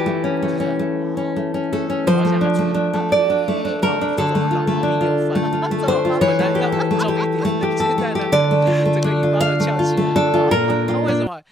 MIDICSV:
0, 0, Header, 1, 2, 480
1, 0, Start_track
1, 0, Key_signature, -1, "minor"
1, 0, Tempo, 734394
1, 1361, Time_signature, 6, 3, 24, 8
1, 1361, Tempo, 704225
1, 2801, Tempo, 652174
1, 3281, Tempo, 685714
1, 4721, Tempo, 714286
1, 6161, Tempo, 747198
1, 7590, End_track
2, 0, Start_track
2, 0, Title_t, "Nylon-string guitar"
2, 0, Program_c, 0, 24
2, 0, Note_on_c, 0, 52, 38
2, 0, Note_on_c, 0, 67, 51
2, 40, Note_on_c, 0, 57, 37
2, 155, Note_on_c, 0, 61, 34
2, 270, Note_off_c, 0, 57, 0
2, 278, Note_on_c, 0, 57, 34
2, 384, Note_off_c, 0, 61, 0
2, 392, Note_on_c, 0, 61, 36
2, 511, Note_off_c, 0, 57, 0
2, 519, Note_on_c, 0, 57, 32
2, 757, Note_off_c, 0, 61, 0
2, 765, Note_on_c, 0, 61, 31
2, 884, Note_off_c, 0, 57, 0
2, 892, Note_on_c, 0, 57, 30
2, 1000, Note_off_c, 0, 61, 0
2, 1008, Note_on_c, 0, 61, 37
2, 1105, Note_off_c, 0, 67, 0
2, 1120, Note_off_c, 0, 57, 0
2, 1128, Note_on_c, 0, 57, 35
2, 1130, Note_on_c, 0, 69, 51
2, 1231, Note_off_c, 0, 61, 0
2, 1239, Note_on_c, 0, 61, 37
2, 1334, Note_off_c, 0, 52, 0
2, 1351, Note_off_c, 0, 69, 0
2, 1353, Note_on_c, 0, 53, 43
2, 1355, Note_on_c, 0, 72, 71
2, 1357, Note_off_c, 0, 61, 0
2, 1360, Note_off_c, 0, 57, 0
2, 1474, Note_on_c, 0, 57, 36
2, 1584, Note_on_c, 0, 62, 42
2, 1696, Note_off_c, 0, 57, 0
2, 1704, Note_on_c, 0, 57, 33
2, 1804, Note_off_c, 0, 62, 0
2, 1812, Note_on_c, 0, 62, 39
2, 1934, Note_off_c, 0, 57, 0
2, 1942, Note_on_c, 0, 57, 35
2, 2044, Note_off_c, 0, 72, 0
2, 2068, Note_on_c, 0, 74, 59
2, 2181, Note_off_c, 0, 62, 0
2, 2190, Note_on_c, 0, 62, 37
2, 2305, Note_off_c, 0, 57, 0
2, 2314, Note_on_c, 0, 57, 37
2, 2420, Note_off_c, 0, 62, 0
2, 2428, Note_on_c, 0, 62, 35
2, 2540, Note_off_c, 0, 57, 0
2, 2542, Note_off_c, 0, 74, 0
2, 2547, Note_on_c, 0, 57, 36
2, 2551, Note_on_c, 0, 70, 63
2, 2669, Note_off_c, 0, 62, 0
2, 2678, Note_on_c, 0, 62, 42
2, 2769, Note_off_c, 0, 53, 0
2, 2782, Note_off_c, 0, 70, 0
2, 2791, Note_off_c, 0, 57, 0
2, 2791, Note_on_c, 0, 50, 41
2, 2792, Note_on_c, 0, 69, 59
2, 2796, Note_off_c, 0, 62, 0
2, 2916, Note_on_c, 0, 57, 40
2, 3031, Note_on_c, 0, 65, 41
2, 3145, Note_off_c, 0, 57, 0
2, 3154, Note_on_c, 0, 57, 40
2, 3268, Note_on_c, 0, 62, 43
2, 3384, Note_off_c, 0, 65, 0
2, 3393, Note_on_c, 0, 65, 41
2, 3627, Note_off_c, 0, 57, 0
2, 3635, Note_on_c, 0, 57, 41
2, 3748, Note_off_c, 0, 65, 0
2, 3756, Note_on_c, 0, 65, 37
2, 3878, Note_off_c, 0, 57, 0
2, 3886, Note_on_c, 0, 57, 43
2, 3964, Note_off_c, 0, 69, 0
2, 3991, Note_off_c, 0, 62, 0
2, 4005, Note_on_c, 0, 62, 38
2, 4005, Note_on_c, 0, 72, 68
2, 4113, Note_off_c, 0, 65, 0
2, 4122, Note_on_c, 0, 65, 45
2, 4203, Note_off_c, 0, 50, 0
2, 4229, Note_off_c, 0, 72, 0
2, 4235, Note_on_c, 0, 52, 49
2, 4237, Note_on_c, 0, 73, 60
2, 4238, Note_off_c, 0, 65, 0
2, 4239, Note_off_c, 0, 57, 0
2, 4239, Note_off_c, 0, 62, 0
2, 4361, Note_on_c, 0, 57, 46
2, 4473, Note_on_c, 0, 67, 43
2, 4592, Note_off_c, 0, 73, 0
2, 4595, Note_on_c, 0, 69, 41
2, 4714, Note_off_c, 0, 57, 0
2, 4723, Note_on_c, 0, 57, 45
2, 4832, Note_off_c, 0, 67, 0
2, 4840, Note_on_c, 0, 67, 48
2, 5078, Note_off_c, 0, 57, 0
2, 5086, Note_on_c, 0, 57, 46
2, 5198, Note_off_c, 0, 67, 0
2, 5206, Note_on_c, 0, 67, 40
2, 5314, Note_off_c, 0, 69, 0
2, 5323, Note_on_c, 0, 69, 49
2, 5435, Note_off_c, 0, 57, 0
2, 5443, Note_on_c, 0, 57, 44
2, 5551, Note_off_c, 0, 67, 0
2, 5559, Note_on_c, 0, 67, 50
2, 5654, Note_off_c, 0, 52, 0
2, 5673, Note_off_c, 0, 69, 0
2, 5674, Note_on_c, 0, 50, 55
2, 5676, Note_on_c, 0, 74, 78
2, 5680, Note_off_c, 0, 67, 0
2, 5682, Note_off_c, 0, 57, 0
2, 5800, Note_on_c, 0, 57, 46
2, 5907, Note_on_c, 0, 65, 50
2, 6024, Note_off_c, 0, 57, 0
2, 6032, Note_on_c, 0, 57, 40
2, 6158, Note_on_c, 0, 62, 50
2, 6270, Note_off_c, 0, 65, 0
2, 6278, Note_on_c, 0, 65, 45
2, 6372, Note_off_c, 0, 74, 0
2, 6391, Note_on_c, 0, 77, 83
2, 6508, Note_off_c, 0, 57, 0
2, 6515, Note_on_c, 0, 57, 42
2, 6630, Note_off_c, 0, 65, 0
2, 6638, Note_on_c, 0, 65, 41
2, 6749, Note_off_c, 0, 57, 0
2, 6756, Note_on_c, 0, 57, 50
2, 6856, Note_off_c, 0, 77, 0
2, 6867, Note_off_c, 0, 62, 0
2, 6874, Note_on_c, 0, 62, 43
2, 6874, Note_on_c, 0, 69, 74
2, 6982, Note_off_c, 0, 65, 0
2, 6989, Note_on_c, 0, 65, 45
2, 7085, Note_off_c, 0, 50, 0
2, 7100, Note_off_c, 0, 69, 0
2, 7102, Note_on_c, 0, 70, 81
2, 7103, Note_on_c, 0, 46, 53
2, 7110, Note_off_c, 0, 65, 0
2, 7111, Note_off_c, 0, 57, 0
2, 7111, Note_off_c, 0, 62, 0
2, 7221, Note_on_c, 0, 62, 41
2, 7339, Note_on_c, 0, 65, 47
2, 7461, Note_off_c, 0, 62, 0
2, 7468, Note_on_c, 0, 62, 42
2, 7590, Note_off_c, 0, 46, 0
2, 7590, Note_off_c, 0, 62, 0
2, 7590, Note_off_c, 0, 65, 0
2, 7590, Note_off_c, 0, 70, 0
2, 7590, End_track
0, 0, End_of_file